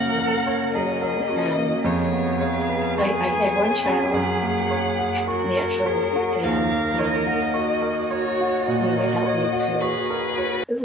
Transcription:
Already playing: C#3 A#3 C#4 A#4 C#5 F#5 A#5
0.19 A#4
0.47 C#5
0.74 G#4 D#5 A#5
1.02 A#4
1.29 C#4 F#4
1.57 A#3
1.83 F2 G#4 C#5
2.12 B3
2.40 C#5 F5
2.69 B4
2.98 G#5 C#6
3.27 B4
3.57 C#5
3.86 C#4
4.13 F#2 F#5
4.41 A#3
4.70 C#5
4.99 F#5
5.28 F#4 A#4 C#6
5.57 A#4
5.86 G#4 C#5
6.16 F#4
6.43 D#2 A#4 F5
6.72 A#3
6.99 C#5 D#5
7.27 F#5
7.54 F#4 C#6
7.82 A#4
8.11 C#5
8.41 F#4
8.67 A#2 D#5
8.97 A#3
9.26 C#5
9.53 F#5
9.81 G#4 B4 C#6
10.10 A#4
10.38 F#4 C#5

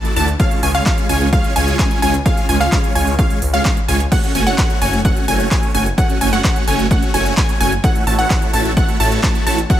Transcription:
Already playing: A3 E4 F#4 D5 A5
0.05 closed hi-hat
0.16 D2 A3 E4 F#4 D5 A5, open hi-hat
0.28 closed hi-hat
0.40 G#3 C#4 F4 C#5 F5, kick, closed hi-hat
0.51 closed hi-hat
0.63 C#2 G#3 C#4 F4 C#5 G#5, open hi-hat
0.74 G#3 C#4 F4 C#5 F5, closed hi-hat
0.86 F4 F5, kick, clap, closed hi-hat
0.98 closed hi-hat
1.09 C#2 G#3 C#4 F4 C#5 G#5, open hi-hat
1.21 C#2, closed hi-hat
1.33 G#3 C#4 F4 C#5 F5, kick, closed hi-hat
1.44 closed hi-hat
1.56 C#2 G#3 C#4 F4 C#5 G#5, open hi-hat
1.68 closed hi-hat
1.79 C#4 F4 G#5, kick, clap, closed hi-hat
1.91 closed hi-hat
2.02 C#2 G#3 C#4 F4 C#5 G#5, open hi-hat
2.14 closed hi-hat
2.26 G#3 C#4 F4 C#5 F5, kick, closed hi-hat
2.37 closed hi-hat
2.49 C#2 G#3 C#4 F4 C#5 G#5, open hi-hat
2.60 G#3 C#4 F4 C#5 F5, clap, closed hi-hat
2.72 G#3 C#4 C#5 F5, kick, clap, closed hi-hat
2.84 closed hi-hat
2.95 C#2 G#3 C#4 F4 C#5 G#5, open hi-hat
3.07 C#2, closed hi-hat
3.19 G#3 C#4 F4 C#5 F5, kick, closed hi-hat
3.30 closed hi-hat
3.42 C#2, open hi-hat
3.54 G#3 C#4 F4 C#5 F5, closed hi-hat
3.65 C#4 F5, kick, clap, closed hi-hat
3.77 closed hi-hat
3.88 C#2 G#3 C#4 F4 C#5 G#5, open hi-hat
4.00 closed hi-hat
4.12 A3 C#4 F#4 C#5 F#5, kick, closed hi-hat, crash
4.23 closed hi-hat
4.35 F#1 A3 C#4 F#4 C#5 G#5, open hi-hat
4.47 A3 C#4 F#4 C#5 F#5, closed hi-hat
4.58 F#5, kick, clap, closed hi-hat
4.70 closed hi-hat
4.82 F#1 A3 C#4 F#4 C#5 G#5, open hi-hat
4.93 F#1, closed hi-hat
5.05 A3 C#4 F#4 C#5 F#5, kick, closed hi-hat
5.17 closed hi-hat
5.28 F#1 A3 C#4 F#4 C#5 G#5, open hi-hat
5.40 closed hi-hat
5.51 G#5, kick, clap, closed hi-hat
5.63 closed hi-hat
5.74 F#1 A3 C#4 F#4 C#5 G#5, open hi-hat
5.86 closed hi-hat
5.98 A3 C#4 F#4 C#5 F#5, kick, closed hi-hat
6.10 closed hi-hat
6.21 F#1 A3 C#4 F#4 C#5 G#5, open hi-hat
6.33 A3 C#4 F#4 C#5 F#5, clap, closed hi-hat
6.44 C#4 C#5 F#5, kick, clap, closed hi-hat
6.56 closed hi-hat
6.67 F#1 A3 C#4 F#4 C#5 G#5, open hi-hat
6.79 F#1, closed hi-hat
6.91 A3 C#4 F#4 C#5 F#5, kick, closed hi-hat
7.03 closed hi-hat
7.14 F#1 A3 C#4 F#4 C#5 G#5, open hi-hat
7.26 closed hi-hat
7.37 A3 F#4 G#5, kick, clap, closed hi-hat
7.49 closed hi-hat
7.61 F#1 A3 C#4 F#4 C#5 G#5, open hi-hat
7.72 closed hi-hat
7.84 A3 E4 F#4 C#5 F#5, kick, closed hi-hat
7.95 closed hi-hat
8.07 A1 A3 E4 F#4 C#5 A5, open hi-hat
8.19 A3 E4 F#4 C#5 F#5, closed hi-hat
8.30 E4 F#4 F#5, kick, clap, closed hi-hat
8.42 closed hi-hat
8.53 A1 A3 E4 F#4 C#5 A5, open hi-hat
8.65 A1, closed hi-hat
8.77 A3 E4 F#4 C#5 F#5, kick, closed hi-hat
8.89 closed hi-hat
9.00 A1 A3 E4 F#4 C#5 A5, open hi-hat
9.12 closed hi-hat
9.23 A5, kick, clap, closed hi-hat
9.35 closed hi-hat
9.47 A1 A3 E4 F#4 C#5 A5, open hi-hat
9.58 closed hi-hat
9.70 A3 E4 F#4 C#5 F#5, kick, closed hi-hat

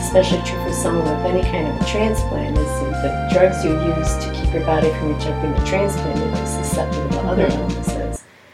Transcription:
Already playing: A#3 C4 F4 A#4 C5 F5 A5
0.10 A#1 A#4
0.29 A#4 C5 F5, snare, hi-hat pedal, open hi-hat
0.68 A#1, hi-hat pedal, open hi-hat
0.85 A4
1.06 F4 C5 F5, hi-hat pedal, open hi-hat
1.43 A#1, kick, hi-hat pedal, open hi-hat
1.61 A#4
1.80 C2 A#4 C5 F5, snare, hi-hat pedal, open hi-hat
2.18 G1, kick, hi-hat pedal, open hi-hat
2.55 C2 C3 G3 C4 D#4 C5 G5, kick, hi-hat pedal, open hi-hat
2.92 F5, hi-hat pedal, open hi-hat
3.13 D2
3.31 A#4 C5 D#5, snare, hi-hat pedal, open hi-hat
3.68 C2 D#5, hi-hat pedal, open hi-hat
4.06 A#4 C5 D#5, kick, hi-hat pedal, open hi-hat
4.44 C2, kick, hi-hat pedal, open hi-hat
4.63 D5
4.82 A#3 C5 D#5, snare, hi-hat pedal, open hi-hat
5.19 A4, hi-hat pedal, open hi-hat
5.57 D2 D3 A3 C4 D4 F4 F5, kick, snare
5.96 snare
6.14 D2, snare
6.33 C5 D5 F5, snare
6.72 D2 C5, snare
6.91 snare
7.10 A#1 A#3 D4 A#4 F5, snare
7.49 A#1, snare
7.68 snare
7.87 A1 A#4 D5 F5, snare

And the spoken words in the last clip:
especially true for someone with any kind of a transplant, is the, drugs you use to keep your body from rejecting the transplant make you susceptible to mm-hmm. other illnesses,